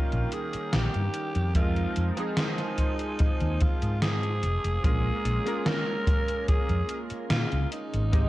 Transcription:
Already playing: D#3 G3 A#3 C#4 D#4 F4 A#4
0.12 A#1, closed hi-hat
0.32 G#4, closed hi-hat
0.53 muted fretless electric bass stroke, closed hi-hat
0.73 A#1 G4, snare, closed hi-hat
0.94 G2, closed hi-hat
1.14 closed hi-hat
1.35 F2, closed hi-hat
1.55 F3 G#3 C4 D#4 F4 A#4, kick, closed hi-hat
1.76 closed hi-hat
1.96 F2, closed hi-hat
2.17 F3 G#3 C4 D#4 G#4, closed hi-hat
2.37 D#4, snare, closed hi-hat
2.58 snare, closed hi-hat
2.78 kick, closed hi-hat
2.99 closed hi-hat
3.19 kick, closed hi-hat
3.40 D#2, closed hi-hat
3.61 F4, kick, closed hi-hat
3.82 G#2, closed hi-hat
4.02 G#4, snare, closed hi-hat
4.23 closed hi-hat
4.43 F1, closed hi-hat
4.64 F1, closed hi-hat
4.83 A#1 G#3 A#3 C#4 F4 G#4 A#4, kick, closed hi-hat
5.25 A#1, closed hi-hat
5.45 G#3 A#3 C#4 F4 A#4, closed hi-hat
5.66 A#4, snare, closed hi-hat
6.07 kick, closed hi-hat
6.28 closed hi-hat
6.48 G#4, muted fretless electric bass stroke, kick, closed hi-hat
6.69 F2, closed hi-hat
6.89 closed hi-hat
7.10 muted fretless electric bass stroke, closed hi-hat
7.30 A#2 F4, snare, closed hi-hat
7.52 C#2, closed hi-hat
7.72 D#4, closed hi-hat
7.94 G#1, closed hi-hat
8.12 G#3 C4 D#4 G4 D#5, kick, closed hi-hat

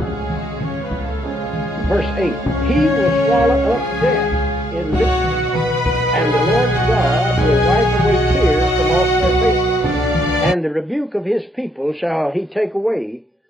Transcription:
0.00 C#2 F3 G#3 C#4 G#4 C#5 F5
0.30 F#4, taiko mid
0.60 C#4 F4 C#5, taiko mid
0.81 B3 B4
0.91 taiko
1.02 A3 A4
1.21 F3 G#3 C#4 F4 G#4 G#5
1.53 taiko mid
1.84 G#4, taiko
2.15 A4
2.44 F3 C#4 G#4 C#5, taiko
2.77 F4, taiko mid
3.08 A4, taiko mid
3.39 G#4, taiko
3.69 F3 C#4 F4 G#4 G#5
4.01 F#4, taiko mid
4.32 F4, taiko
4.64 G#4
4.92 B1 F#3 D#4 F#4 C#5 D#5 F#5, taiko
5.24 B4, taiko mid
5.54 B4 B5, taiko mid
5.86 taiko
6.15 F#3 D#4 G#4 G#5
6.46 taiko mid
6.76 F#4 D#5 F#5, taiko
6.97 F4 F5
7.17 F#4 F#5
7.37 F#3 D#4 G#4 B4 G#5, taiko
7.68 C#5, taiko mid
7.99 F#4 D#5 F#5, taiko mid
8.30 taiko
8.60 F#3 D#4 D#5
8.92 taiko mid
9.22 B4, taiko
9.83 D2 F3 D4 A4 D5 F5, taiko
10.15 B4, taiko mid
10.46 taiko mid

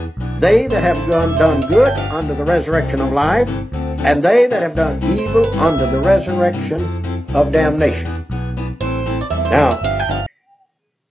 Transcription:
0.17 B1 E3 B3 D4
0.21 G#4
0.44 E3 B3 D4 G#4
0.67 A1 E3 G3 C4 C5
0.71 E4 A4
0.94 E3 G3 C4 E4 A4
1.12 D5
1.18 E1 E3 G3 C4 E4 A4 E5
1.36 C5
1.45 E3 G3 C4 E4 A4
1.62 E5
1.69 G1 D3 F3 B3 D4 G4 F5
1.86 G5
1.95 D3 F3 B3 D4 G4 F5
2.21 D2 D3 F3 B3 D4 G4
2.46 D3 F3 B3 D4 G4
2.71 C2 C3 E3 G3 C4 E4 A4
2.97 C3 E3 G3 C4 E4 A4
3.22 G1 C3 E3 G3 C4 E4 A4
3.47 C3 E3 G3 C4 E4 A4
3.72 D2 D3 F3 C4 D4 A4
3.98 D3 F3 C4 D4 A4
4.23 D3 F3 B3 D4 G4
4.50 D3 F3 B3 D4 G4
4.75 C2 C3 E3 G3 C4 E4 A4
5.01 C3 E3 G3 C4 E4 A4
5.18 C5
5.26 G1 C3 E3 G3 C4 E4 A4
5.44 B4
5.52 C3 E3 G3 C4 E4 A4
5.65 E5
5.76 C2 C3 G3 A#3 E4 G4
6.03 C3 G3 A#3 E4 G4
6.27 G2 C3 G3 A#3 E4 G4
6.53 C3 G3 A#3 E4 G4
6.78 F2 F3 C4 E4 A4
7.04 F3 C4 E4 A4
7.28 C2 F3 C4 E4 A4
7.54 F3 C4 E4 A4
7.78 E2 E3 B3 D4 G#4
8.05 E3 B3 D4 G#4
8.30 B1 E3 B3 D4 G#4
8.57 E3 B3 D4 G#4
8.81 A1 E3 G3 C4 E4 A4 C5
9.06 E3 G3 C4 E4 A4
9.21 D5
9.30 E2 E3 G3 C4 E4 A4 E5
9.45 C5
9.57 E3 G3 C4 E4 A4
9.71 E5
9.81 G1 D3 F3 B3 D4 G4 F5
10.00 G5
10.07 G1 D3 F3 B3 D4 G4 F5

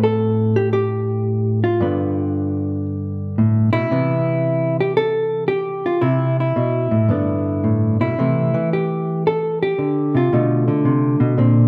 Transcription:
Already playing: A2 A3 C4
0.04 A4
0.56 G4
0.73 G4
1.64 F4
1.80 G2 D3 B3
3.38 A2
3.73 B2 E4
3.91 C3 E3 B3
4.81 G4
4.97 A4
5.48 G4
5.86 F4
6.01 C3 E4
6.40 E4
6.56 B2
6.91 A2
7.09 G2 D3 B3 D4
7.64 A2
8.01 B2 E4
8.19 C3 E3 A3
8.54 E3
8.73 G4
9.27 A4
9.63 G4
9.78 D3
10.15 C3 F4
10.33 B2 D3 A3
10.68 D3
10.85 C3
11.20 B2
11.38 A#2 D3 C4

